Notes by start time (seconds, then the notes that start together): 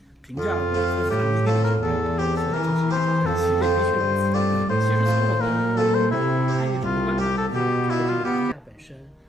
0.37 F2 F4
0.74 A3 C4 F4
1.10 A2 G4
1.46 A3 C4 F4 A4
1.64 A#4
1.82 E2 A4
2.18 C4 G4
2.37 A4
2.53 E3 A#4
2.91 C4 G4 C5
3.26 F2 A4
3.62 A3 C4 F4 C5
3.98 G2
4.34 A3 C4 F4 D5
4.70 A2 C5
5.05 A3 C4 F4
5.41 A#2 A#4
5.77 A3 C4 F4 A4
5.95 C5
6.11 C3 E4
6.48 C4 G4
6.83 C2 F4
7.18 C4 G4
7.38 A4
7.54 B2 G4
7.90 D4 E4 F4
8.08 F4
8.25 B3 G4